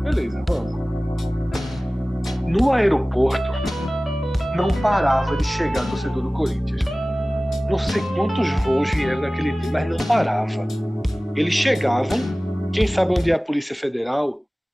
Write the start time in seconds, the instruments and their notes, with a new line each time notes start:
Already playing: fingered electric bass C2, tonewheel organ C4 D4 E4 F#4
0.12 kick, closed hi-hat
0.47 fingered electric bass A1, tonewheel organ C4 D4 E4 F#4, kick, closed hi-hat
1.18 closed hi-hat
1.52 fingered electric bass B1, clean electric guitar D3 F#3 C4 E4, snare, closed hi-hat
2.24 snare, closed hi-hat
2.58 fingered electric bass C2, kick, closed hi-hat
3.30 closed hi-hat
3.35 clean electric guitar E5
3.54 clean electric guitar D5
3.64 fingered electric bass D2, clean electric guitar D3 F#3 C4 E4, snare, closed hi-hat
3.71 clean electric guitar B4
3.88 clean electric guitar E5
4.06 clean electric guitar D5
4.23 clean electric guitar B4
4.34 kick, closed hi-hat
4.41 clean electric guitar E5
4.59 clean electric guitar D5
4.70 fingered electric bass A1, clean electric guitar A2 G3 B3 C#4, tonewheel organ A3 C#4 G4, kick, closed hi-hat
4.76 clean electric guitar B4
4.92 clean electric guitar E5
5.10 clean electric guitar C5
5.27 clean electric guitar B4
5.40 kick, closed hi-hat
5.44 clean electric guitar A4
5.74 fingered electric bass B1, clean electric guitar A2 G3 B3 C#4, snare, closed hi-hat
6.45 closed hi-hat
6.81 fingered electric bass C#2, kick, closed hi-hat
6.87 clean electric guitar E5
7.52 closed hi-hat
7.87 fingered electric bass F#2, clean electric guitar A2 G3 B3 C#4, snare, closed hi-hat
7.93 clean electric guitar C5
8.29 clean electric guitar A4
8.57 kick, closed hi-hat
8.64 clean electric guitar A4
8.92 fingered electric bass E2, clean electric guitar E3 G#3 D4 F#4, tonewheel organ G#3 D4 E4 F#4, kick, closed hi-hat
8.98 clean electric guitar G#4
9.63 closed hi-hat
9.98 fingered electric bass A2, clean electric guitar E3 G#3 D4 F#4, snare, closed hi-hat
10.69 closed hi-hat
11.05 fingered electric bass G#2, kick, closed hi-hat
11.75 closed hi-hat
12.10 fingered electric bass F#2, clean electric guitar E3 G#3 D4 F#4, snare, closed hi-hat
12.81 kick, closed hi-hat
13.16 fingered electric bass E2, tonewheel organ G3 A3 D#4 F4, kick, closed hi-hat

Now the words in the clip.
Beleza, vamos. No aeroporto, não parava de chegar torcedor do Corinthians. Não sei quantos voos vieram naquele dia, mas não parava. Eles chegavam, quem sabe onde é a Polícia Federal,